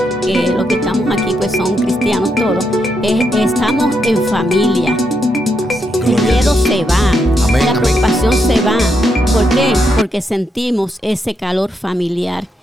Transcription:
Already playing: B2 D3 A3 B3 F#4 D5 A5
0.00 B4
0.11 F#4, closed hi-hat
0.22 F#4, closed hi-hat
0.35 B3 B4, closed hi-hat, claves
0.46 B3, closed hi-hat
0.58 B3
0.70 B3 A4, closed hi-hat, claves
0.82 D4, closed hi-hat
0.94 B3, closed hi-hat
1.06 D4 F#4
1.18 A3, closed hi-hat, claves
1.30 F#4, closed hi-hat
1.41 B4, closed hi-hat
1.54 F#4, claves
1.65 F#4, closed hi-hat
1.77 B3, closed hi-hat
1.89 B3, closed hi-hat
2.01 B3, closed hi-hat, claves
2.13 B3, closed hi-hat
2.25 D4, closed hi-hat
2.37 B3 A4, closed hi-hat, claves
2.49 D4
2.60 A3, closed hi-hat
2.73 F#4 A4, closed hi-hat
2.84 B4, closed hi-hat, claves
2.96 F#4
3.08 F#4, closed hi-hat
3.20 B3, closed hi-hat, claves
3.32 B3 F#4, closed hi-hat
3.44 B3
3.56 B3, closed hi-hat
3.68 D4, closed hi-hat, claves
3.80 B3 B4, closed hi-hat
3.92 D4, closed hi-hat
4.03 A3, closed hi-hat, claves
4.16 F#4 B4, closed hi-hat
4.27 B4, closed hi-hat
4.40 F#4
4.51 F#4, closed hi-hat, claves
4.63 B3, closed hi-hat
4.75 B3, closed hi-hat
4.87 B3 F#4, claves
4.99 B3, closed hi-hat
5.11 D4, closed hi-hat
5.22 B3, closed hi-hat
5.35 D4, closed hi-hat, claves
5.46 A3, closed hi-hat
5.59 F#4, closed hi-hat
5.70 B4, closed hi-hat, claves
5.82 F#4, closed hi-hat
5.94 F#4, closed hi-hat
6.06 B3, closed hi-hat
6.18 B2 D3 B3 F#4 B4 D5 B5, snare, riser
6.30 B1 D4, claves
6.41 B1 A3, open hi-hat
6.54 B1 F#4
6.65 B4, snare, claves
6.77 F#4
6.89 B1 F#4, open hi-hat
7.01 B1 B3
7.13 B3 E4, snare, claves
7.25 B1 B3
7.37 B1 B3, open hi-hat
7.49 B1 D4, claves
7.60 D3 B3 F#4, snare
7.73 D4
7.84 B1 A3, open hi-hat
7.97 B1 F#4, claves
8.08 D3 B3 F#4 B4, snare
8.20 B1 F#4
8.32 B1 F#4, open hi-hat, claves
8.44 B1 B3
8.56 B3, snare
8.68 B3 E4
8.79 B1 B3, open hi-hat, claves
8.92 B1 D4
9.03 B3, snare
9.15 B1 D4, claves
9.27 B1 A3, open hi-hat
9.39 B1 F#4
9.51 D3 B3 F#4 B4, snare
9.63 F#4, claves
9.75 B1 F#4, open hi-hat
9.87 B1 B3
9.98 D3 B3 F#4, snare, claves

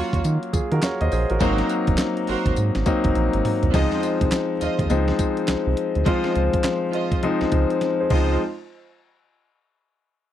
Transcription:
Already playing: F#3 A#3 C#4 F4 F#4 C#5
0.13 D#2, kick, closed hi-hat
0.24 D#3, closed hi-hat, tambourine
0.43 closed hi-hat
0.53 D#3 F4 G#4, kick, closed hi-hat, tambourine
0.72 D#3 F#4 A#4, closed hi-hat
0.82 A#4 C#5, snare, clap, closed hi-hat, tambourine
1.01 D#2 C5 D#5, closed hi-hat
1.12 A#1 G#4 C5, open hi-hat, tambourine
1.30 A1 F#4 A#4, closed hi-hat
1.40 G#1 F#3 A#3 C4 D#4 F#4 A#4 C5, kick, closed hi-hat, tambourine
1.58 snare, closed hi-hat
1.69 closed hi-hat, tambourine
1.87 F#1, kick, closed hi-hat
1.98 snare, clap, closed hi-hat, tambourine
2.17 closed hi-hat
2.27 G#1 F#4 A#4 C5, open hi-hat
2.46 G#1, kick, closed hi-hat
2.56 G#2, closed hi-hat, tambourine
2.75 G#1, snare, closed hi-hat
2.86 F#3 A#3 C4 D#4, kick, closed hi-hat, tambourine
3.04 G#1, kick, closed hi-hat
3.15 A#1, closed hi-hat, high tom
3.33 G#1, closed hi-hat
3.45 mid tom, open hi-hat
3.63 C2, closed hi-hat, floor tom
3.74 C#2 F3 G#3 C4 D#4 F4 C5 D#5, kick, closed hi-hat, crash, tambourine
3.92 snare
4.03 closed hi-hat, tambourine
4.21 C2, kick, closed hi-hat
4.32 snare, clap, closed hi-hat, tambourine
4.61 D#2 F4 C5 D#5, closed hi-hat, tambourine
4.79 D#2, kick, closed hi-hat
4.90 C#2 F3 G#3 C4 D#4, closed hi-hat, tambourine
5.08 snare
5.19 kick, closed hi-hat, tambourine
5.37 closed hi-hat
5.48 C2, snare, clap, closed hi-hat, tambourine
5.67 C2
5.77 closed hi-hat
5.95 D2, closed hi-hat
6.06 F3 G#3 C4 F4 C5 D#5, kick, closed hi-hat
6.24 snare
6.35 C#2, closed hi-hat
6.53 kick, closed hi-hat
6.64 snare, clap, closed hi-hat
6.93 F4 C5 D#5, closed hi-hat
7.12 kick, closed hi-hat
7.23 F3 G#3 C4 D#4, closed hi-hat
7.41 C#2, snare
7.52 C#2, kick, closed hi-hat
7.70 closed hi-hat
7.81 snare, closed hi-hat
8.00 G#4 C5
8.10 C#2 F3 G#3 C4 D#4 F4 C5 D#5, kick, crash

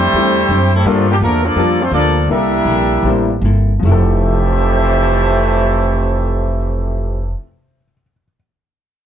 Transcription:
Already playing: F2 G3 A3 C4 E4 G4 C5
0.13 E2 D3 G3 A3 C4 D4
0.17 E4
0.49 F#2 D3 G3 C4 E4
0.74 A2 C3 G3 A3 C4 E4 A4
0.84 G2 A#2 D3 F3 G3 A3 A#3 D4 F4 A4
1.10 A#2 D3 G3 A#3 D4 G4
1.20 E2 D3 F3 G3 A3 A#3 D4 F4 A4 A#4
1.44 F3 A#3 D4 F4 A4 D5
1.55 F2 G3 A#3 D4 F4 A4
1.60 A4
1.81 A3 C4 D4 F4 C5
1.91 D2 F3 G3 A#3 D4 F4 A4 D5
2.28 C2 C3 G3 A#3 D4 E4 G4 A4 A#4 E5
2.65 A#1 C3 A#3 E4 A4
3.03 A1 C3 G3 A#3 D4 E4 C5
3.08 A4
3.42 G1 C3 A#3 E4
3.46 A4
3.80 F1 F2 C3 E3 A3
3.84 A3 E4 G4 C5 E5 A5
3.89 G4 A4
4.26 C5
4.34 E5
4.42 G5
4.51 C6
4.62 E6
4.72 G6
4.84 C7

